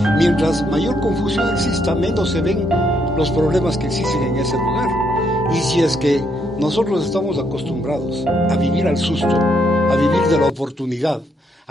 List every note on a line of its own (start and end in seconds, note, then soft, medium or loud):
0.00 0.10 G#2 soft
0.00 0.10 G#3 soft
0.05 2.68 A#1 soft
0.05 1.36 G5 medium
0.05 1.39 G6 medium
0.35 0.83 C#4 soft
0.65 1.13 G3 soft
0.94 1.25 G#3 soft
1.24 1.72 G3 soft
1.38 2.24 F5 medium
1.38 2.28 F6 medium
1.55 2.02 F2 soft
1.83 2.31 G3 soft
2.13 2.61 F2 soft
2.43 2.72 G3 soft
2.71 5.43 B1 soft
2.71 4.01 F4 soft
2.71 4.04 F5 medium
3.01 3.48 D4 soft
3.30 3.78 G3 soft
3.59 3.90 A3 soft
3.89 4.39 G3 soft
4.04 4.48 B4 soft
4.04 4.51 B5 medium
4.20 4.70 B2 soft
4.51 5.02 G3 soft
4.51 4.59 A5 medium
4.59 4.68 B5 medium
4.67 4.76 A5 medium
4.75 4.84 B5 medium
4.82 5.33 B2 soft
4.82 4.93 A5 medium
4.91 5.01 B5 soft
5.00 5.09 A5 medium
5.09 5.18 B5 medium
5.15 5.47 G3 soft
5.15 5.44 A4 medium
5.15 5.46 A5 medium
5.46 7.31 C2 soft
5.46 7.78 G4 soft
5.46 7.81 G5 medium
5.78 6.28 C4 soft
6.10 6.60 G3 soft
6.40 6.72 G#3 soft
6.72 7.22 G3 soft
7.03 7.35 G2 soft
7.34 8.26 C2 soft
7.65 8.16 E3 soft
7.97 8.26 G3 soft
7.97 8.26 C4 soft
8.27 9.19 F2 soft
8.27 9.19 F3 soft
8.27 9.19 G#3 soft
8.27 9.19 C4 soft
8.27 9.18 F4 soft
8.27 9.18 C5 soft
8.27 9.20 F5 medium
9.21 10.50 F2 soft
9.21 10.50 F3 soft
9.21 10.50 G#3 soft
9.21 10.50 C4 soft
9.21 10.10 G#4 medium
9.21 10.16 C5 medium
9.21 10.10 F5 soft
9.21 10.13 G#5 medium
10.12 10.50 A#4 soft
10.12 10.50 A#4 medium
10.12 10.50 A#5 medium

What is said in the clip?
Mientras mayor confusión exista, menos se ven los problemas que existen en ese lugar. Y si es que nosotros estamos acostumbrados a vivir al susto, a vivir de la oportunidad,